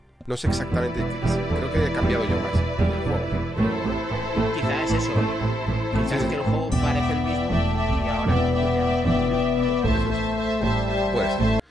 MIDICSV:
0, 0, Header, 1, 9, 480
1, 0, Start_track
1, 0, Key_signature, 1, "minor"
1, 0, Tempo, 521286
1, 424, Time_signature, 6, 3, 24, 8
1, 10678, End_track
2, 0, Start_track
2, 0, Title_t, "Violin section"
2, 0, Program_c, 0, 48
2, 6187, Note_on_c, 0, 79, 38
2, 6422, Note_off_c, 0, 79, 0
2, 6435, Note_on_c, 0, 79, 36
2, 6663, Note_off_c, 0, 79, 0
2, 6674, Note_on_c, 0, 79, 35
2, 6900, Note_off_c, 0, 79, 0
2, 6911, Note_on_c, 0, 79, 38
2, 7143, Note_off_c, 0, 79, 0
2, 7155, Note_on_c, 0, 79, 34
2, 7385, Note_off_c, 0, 79, 0
2, 7396, Note_on_c, 0, 79, 37
2, 7619, Note_off_c, 0, 79, 0
2, 7630, Note_on_c, 0, 79, 39
2, 7863, Note_off_c, 0, 79, 0
2, 7874, Note_on_c, 0, 79, 39
2, 8100, Note_off_c, 0, 79, 0
2, 8111, Note_on_c, 0, 79, 37
2, 8333, Note_off_c, 0, 79, 0
2, 8344, Note_on_c, 0, 79, 41
2, 8580, Note_off_c, 0, 79, 0
2, 8595, Note_on_c, 0, 79, 37
2, 8825, Note_off_c, 0, 79, 0
2, 8837, Note_on_c, 0, 79, 38
2, 9066, Note_off_c, 0, 79, 0
2, 9080, Note_on_c, 0, 81, 45
2, 9299, Note_off_c, 0, 81, 0
2, 9310, Note_on_c, 0, 81, 42
2, 9543, Note_off_c, 0, 81, 0
2, 9555, Note_on_c, 0, 81, 40
2, 9780, Note_off_c, 0, 81, 0
2, 9791, Note_on_c, 0, 81, 48
2, 10008, Note_off_c, 0, 81, 0
2, 10019, Note_on_c, 0, 81, 42
2, 10253, Note_off_c, 0, 81, 0
2, 10264, Note_on_c, 0, 81, 41
2, 10495, Note_off_c, 0, 81, 0
2, 10506, Note_on_c, 0, 81, 49
2, 10678, Note_off_c, 0, 81, 0
2, 10678, End_track
3, 0, Start_track
3, 0, Title_t, "Violin section"
3, 0, Program_c, 1, 48
3, 432, Note_on_c, 1, 71, 34
3, 434, Note_on_c, 1, 74, 34
3, 3273, Note_off_c, 1, 71, 0
3, 3274, Note_off_c, 1, 74, 0
3, 3311, Note_on_c, 1, 72, 46
3, 3312, Note_on_c, 1, 69, 46
3, 5967, Note_off_c, 1, 72, 0
3, 5968, Note_off_c, 1, 69, 0
3, 6190, Note_on_c, 1, 76, 36
3, 6419, Note_off_c, 1, 76, 0
3, 6430, Note_on_c, 1, 76, 34
3, 6663, Note_off_c, 1, 76, 0
3, 6679, Note_on_c, 1, 76, 35
3, 6901, Note_off_c, 1, 76, 0
3, 6912, Note_on_c, 1, 76, 38
3, 7144, Note_off_c, 1, 76, 0
3, 7154, Note_on_c, 1, 76, 35
3, 7381, Note_off_c, 1, 76, 0
3, 7392, Note_on_c, 1, 76, 35
3, 7622, Note_off_c, 1, 76, 0
3, 7633, Note_on_c, 1, 76, 39
3, 7859, Note_off_c, 1, 76, 0
3, 7870, Note_on_c, 1, 76, 37
3, 8093, Note_off_c, 1, 76, 0
3, 8104, Note_on_c, 1, 76, 39
3, 8340, Note_off_c, 1, 76, 0
3, 8350, Note_on_c, 1, 76, 40
3, 8580, Note_off_c, 1, 76, 0
3, 8591, Note_on_c, 1, 76, 37
3, 8808, Note_off_c, 1, 76, 0
3, 8819, Note_on_c, 1, 76, 41
3, 9052, Note_off_c, 1, 76, 0
3, 9063, Note_on_c, 1, 76, 45
3, 9295, Note_off_c, 1, 76, 0
3, 9306, Note_on_c, 1, 76, 39
3, 9536, Note_off_c, 1, 76, 0
3, 9547, Note_on_c, 1, 76, 44
3, 9781, Note_off_c, 1, 76, 0
3, 9791, Note_on_c, 1, 76, 45
3, 10012, Note_off_c, 1, 76, 0
3, 10024, Note_on_c, 1, 76, 42
3, 10259, Note_off_c, 1, 76, 0
3, 10281, Note_on_c, 1, 76, 47
3, 10500, Note_off_c, 1, 76, 0
3, 10511, Note_on_c, 1, 76, 47
3, 10678, Note_off_c, 1, 76, 0
3, 10678, End_track
4, 0, Start_track
4, 0, Title_t, "French horn section"
4, 0, Program_c, 2, 60
4, 5451, Note_on_c, 2, 60, 56
4, 6142, Note_off_c, 2, 60, 0
4, 6194, Note_on_c, 2, 59, 60
4, 6896, Note_off_c, 2, 59, 0
4, 6907, Note_on_c, 2, 57, 57
4, 7612, Note_off_c, 2, 57, 0
4, 7619, Note_on_c, 2, 59, 63
4, 8321, Note_off_c, 2, 59, 0
4, 8332, Note_on_c, 2, 59, 60
4, 9044, Note_off_c, 2, 59, 0
4, 9060, Note_on_c, 2, 57, 64
4, 9780, Note_on_c, 2, 55, 63
4, 9782, Note_off_c, 2, 57, 0
4, 10496, Note_on_c, 2, 57, 73
4, 10502, Note_off_c, 2, 55, 0
4, 10678, Note_off_c, 2, 57, 0
4, 10678, End_track
5, 0, Start_track
5, 0, Title_t, "Viola section"
5, 0, Program_c, 3, 48
5, 428, Note_on_c, 3, 55, 39
5, 428, Note_on_c, 3, 64, 38
5, 650, Note_off_c, 3, 55, 0
5, 665, Note_on_c, 3, 50, 28
5, 739, Note_off_c, 3, 50, 0
5, 909, Note_on_c, 3, 52, 30
5, 982, Note_off_c, 3, 52, 0
5, 1137, Note_on_c, 3, 55, 43
5, 1364, Note_off_c, 3, 55, 0
5, 1382, Note_on_c, 3, 50, 29
5, 1456, Note_off_c, 3, 50, 0
5, 1626, Note_on_c, 3, 52, 34
5, 1700, Note_off_c, 3, 52, 0
5, 1861, Note_on_c, 3, 55, 44
5, 2086, Note_off_c, 3, 55, 0
5, 2104, Note_on_c, 3, 50, 29
5, 2177, Note_off_c, 3, 50, 0
5, 2342, Note_on_c, 3, 52, 34
5, 2415, Note_off_c, 3, 52, 0
5, 2572, Note_on_c, 3, 55, 48
5, 2802, Note_off_c, 3, 55, 0
5, 2816, Note_on_c, 3, 50, 36
5, 2889, Note_off_c, 3, 50, 0
5, 3060, Note_on_c, 3, 52, 38
5, 3134, Note_off_c, 3, 52, 0
5, 3271, Note_off_c, 3, 64, 0
5, 3297, Note_on_c, 3, 57, 47
5, 3298, Note_on_c, 3, 64, 48
5, 3525, Note_off_c, 3, 57, 0
5, 3546, Note_on_c, 3, 48, 34
5, 3620, Note_off_c, 3, 48, 0
5, 3789, Note_on_c, 3, 52, 39
5, 3863, Note_off_c, 3, 52, 0
5, 4030, Note_on_c, 3, 57, 53
5, 4252, Note_off_c, 3, 57, 0
5, 4277, Note_on_c, 3, 48, 36
5, 4350, Note_off_c, 3, 48, 0
5, 4516, Note_on_c, 3, 52, 41
5, 4590, Note_off_c, 3, 52, 0
5, 4753, Note_on_c, 3, 57, 52
5, 4973, Note_off_c, 3, 57, 0
5, 4989, Note_on_c, 3, 48, 33
5, 5063, Note_off_c, 3, 48, 0
5, 5230, Note_on_c, 3, 52, 32
5, 5304, Note_off_c, 3, 52, 0
5, 5463, Note_on_c, 3, 57, 47
5, 5688, Note_off_c, 3, 57, 0
5, 5694, Note_on_c, 3, 48, 32
5, 5768, Note_off_c, 3, 48, 0
5, 5943, Note_on_c, 3, 52, 30
5, 5960, Note_off_c, 3, 64, 0
5, 6017, Note_off_c, 3, 52, 0
5, 6183, Note_on_c, 3, 74, 40
5, 6411, Note_off_c, 3, 74, 0
5, 6422, Note_on_c, 3, 74, 36
5, 6656, Note_off_c, 3, 74, 0
5, 6667, Note_on_c, 3, 74, 35
5, 6899, Note_off_c, 3, 74, 0
5, 6910, Note_on_c, 3, 74, 38
5, 7143, Note_off_c, 3, 74, 0
5, 7152, Note_on_c, 3, 74, 34
5, 7377, Note_off_c, 3, 74, 0
5, 7388, Note_on_c, 3, 74, 36
5, 7613, Note_off_c, 3, 74, 0
5, 7624, Note_on_c, 3, 74, 42
5, 7856, Note_off_c, 3, 74, 0
5, 7867, Note_on_c, 3, 74, 35
5, 8095, Note_off_c, 3, 74, 0
5, 8107, Note_on_c, 3, 74, 39
5, 8333, Note_off_c, 3, 74, 0
5, 8344, Note_on_c, 3, 74, 40
5, 8574, Note_off_c, 3, 74, 0
5, 8585, Note_on_c, 3, 74, 39
5, 8806, Note_off_c, 3, 74, 0
5, 8817, Note_on_c, 3, 74, 39
5, 9056, Note_off_c, 3, 74, 0
5, 9063, Note_on_c, 3, 72, 45
5, 9294, Note_off_c, 3, 72, 0
5, 9305, Note_on_c, 3, 72, 42
5, 9540, Note_off_c, 3, 72, 0
5, 9552, Note_on_c, 3, 72, 42
5, 9777, Note_off_c, 3, 72, 0
5, 9788, Note_on_c, 3, 72, 44
5, 10016, Note_off_c, 3, 72, 0
5, 10028, Note_on_c, 3, 72, 42
5, 10258, Note_off_c, 3, 72, 0
5, 10269, Note_on_c, 3, 72, 47
5, 10489, Note_off_c, 3, 72, 0
5, 10500, Note_on_c, 3, 72, 51
5, 10678, Note_off_c, 3, 72, 0
5, 10678, End_track
6, 0, Start_track
6, 0, Title_t, "Cello section"
6, 0, Program_c, 4, 48
6, 420, Note_on_c, 4, 40, 44
6, 493, Note_off_c, 4, 40, 0
6, 659, Note_on_c, 4, 40, 30
6, 733, Note_off_c, 4, 40, 0
6, 899, Note_on_c, 4, 40, 29
6, 973, Note_off_c, 4, 40, 0
6, 1146, Note_on_c, 4, 40, 38
6, 1220, Note_off_c, 4, 40, 0
6, 1381, Note_on_c, 4, 40, 31
6, 1455, Note_off_c, 4, 40, 0
6, 1618, Note_on_c, 4, 40, 31
6, 1692, Note_off_c, 4, 40, 0
6, 1862, Note_on_c, 4, 40, 45
6, 1935, Note_off_c, 4, 40, 0
6, 2103, Note_on_c, 4, 40, 33
6, 2177, Note_off_c, 4, 40, 0
6, 2340, Note_on_c, 4, 40, 35
6, 2414, Note_off_c, 4, 40, 0
6, 2578, Note_on_c, 4, 40, 46
6, 2652, Note_off_c, 4, 40, 0
6, 2817, Note_on_c, 4, 40, 36
6, 2891, Note_off_c, 4, 40, 0
6, 3056, Note_on_c, 4, 40, 37
6, 3129, Note_off_c, 4, 40, 0
6, 3296, Note_on_c, 4, 45, 53
6, 3370, Note_off_c, 4, 45, 0
6, 3535, Note_on_c, 4, 45, 37
6, 3608, Note_off_c, 4, 45, 0
6, 3775, Note_on_c, 4, 45, 39
6, 3849, Note_off_c, 4, 45, 0
6, 4016, Note_on_c, 4, 45, 54
6, 4089, Note_off_c, 4, 45, 0
6, 4258, Note_on_c, 4, 45, 40
6, 4331, Note_off_c, 4, 45, 0
6, 4501, Note_on_c, 4, 45, 37
6, 4574, Note_off_c, 4, 45, 0
6, 4744, Note_on_c, 4, 45, 56
6, 4817, Note_off_c, 4, 45, 0
6, 4981, Note_on_c, 4, 45, 37
6, 5054, Note_off_c, 4, 45, 0
6, 5219, Note_on_c, 4, 45, 37
6, 5293, Note_off_c, 4, 45, 0
6, 5462, Note_on_c, 4, 45, 45
6, 5535, Note_off_c, 4, 45, 0
6, 5701, Note_on_c, 4, 45, 33
6, 5775, Note_off_c, 4, 45, 0
6, 5942, Note_on_c, 4, 45, 31
6, 6015, Note_off_c, 4, 45, 0
6, 6182, Note_on_c, 4, 40, 48
6, 6795, Note_off_c, 4, 40, 0
6, 6903, Note_on_c, 4, 40, 46
6, 7515, Note_off_c, 4, 40, 0
6, 7621, Note_on_c, 4, 40, 52
6, 8234, Note_off_c, 4, 40, 0
6, 8343, Note_on_c, 4, 40, 49
6, 8955, Note_off_c, 4, 40, 0
6, 9067, Note_on_c, 4, 45, 59
6, 9677, Note_off_c, 4, 45, 0
6, 9781, Note_on_c, 4, 45, 56
6, 10394, Note_off_c, 4, 45, 0
6, 10501, Note_on_c, 4, 45, 66
6, 10678, Note_off_c, 4, 45, 0
6, 10678, End_track
7, 0, Start_track
7, 0, Title_t, "Double bass section"
7, 0, Program_c, 5, 48
7, 425, Note_on_c, 5, 28, 39
7, 499, Note_off_c, 5, 28, 0
7, 660, Note_on_c, 5, 28, 28
7, 733, Note_off_c, 5, 28, 0
7, 905, Note_on_c, 5, 28, 29
7, 979, Note_off_c, 5, 28, 0
7, 1145, Note_on_c, 5, 28, 41
7, 1218, Note_off_c, 5, 28, 0
7, 1386, Note_on_c, 5, 28, 32
7, 1460, Note_off_c, 5, 28, 0
7, 1623, Note_on_c, 5, 28, 30
7, 1697, Note_off_c, 5, 28, 0
7, 1865, Note_on_c, 5, 28, 49
7, 1939, Note_off_c, 5, 28, 0
7, 2106, Note_on_c, 5, 28, 32
7, 2180, Note_off_c, 5, 28, 0
7, 2346, Note_on_c, 5, 28, 34
7, 2419, Note_off_c, 5, 28, 0
7, 2576, Note_on_c, 5, 28, 49
7, 2650, Note_off_c, 5, 28, 0
7, 2818, Note_on_c, 5, 28, 37
7, 2892, Note_off_c, 5, 28, 0
7, 3063, Note_on_c, 5, 28, 38
7, 3137, Note_off_c, 5, 28, 0
7, 3301, Note_on_c, 5, 33, 55
7, 3374, Note_off_c, 5, 33, 0
7, 3547, Note_on_c, 5, 33, 35
7, 3621, Note_off_c, 5, 33, 0
7, 3783, Note_on_c, 5, 33, 38
7, 3857, Note_off_c, 5, 33, 0
7, 4026, Note_on_c, 5, 33, 52
7, 4099, Note_off_c, 5, 33, 0
7, 4263, Note_on_c, 5, 33, 38
7, 4337, Note_off_c, 5, 33, 0
7, 4510, Note_on_c, 5, 33, 36
7, 4584, Note_off_c, 5, 33, 0
7, 4745, Note_on_c, 5, 33, 53
7, 4818, Note_off_c, 5, 33, 0
7, 4985, Note_on_c, 5, 33, 33
7, 5059, Note_off_c, 5, 33, 0
7, 5230, Note_on_c, 5, 33, 35
7, 5304, Note_off_c, 5, 33, 0
7, 5467, Note_on_c, 5, 33, 46
7, 5541, Note_off_c, 5, 33, 0
7, 5709, Note_on_c, 5, 33, 31
7, 5783, Note_off_c, 5, 33, 0
7, 5950, Note_on_c, 5, 33, 29
7, 6023, Note_off_c, 5, 33, 0
7, 6192, Note_on_c, 5, 28, 49
7, 6800, Note_off_c, 5, 28, 0
7, 6911, Note_on_c, 5, 28, 46
7, 7520, Note_off_c, 5, 28, 0
7, 7625, Note_on_c, 5, 28, 53
7, 8236, Note_off_c, 5, 28, 0
7, 8352, Note_on_c, 5, 28, 48
7, 8960, Note_off_c, 5, 28, 0
7, 9074, Note_on_c, 5, 33, 55
7, 9680, Note_off_c, 5, 33, 0
7, 9786, Note_on_c, 5, 33, 54
7, 10396, Note_off_c, 5, 33, 0
7, 10507, Note_on_c, 5, 33, 59
7, 10678, Note_off_c, 5, 33, 0
7, 10678, End_track
8, 0, Start_track
8, 0, Title_t, "Taiko and cinematic ensemble drums"
8, 6184, Note_on_c, 9, 41, 46
8, 6276, Note_off_c, 9, 41, 0
8, 7266, Note_on_c, 9, 41, 28
8, 7358, Note_off_c, 9, 41, 0
8, 9064, Note_on_c, 9, 41, 49
8, 9156, Note_off_c, 9, 41, 0
8, 10678, End_track
9, 0, Start_track
9, 0, Title_t, "Drums"
9, 6185, Note_on_c, 9, 81, 29
9, 6277, Note_off_c, 9, 81, 0
9, 10678, End_track
0, 0, End_of_file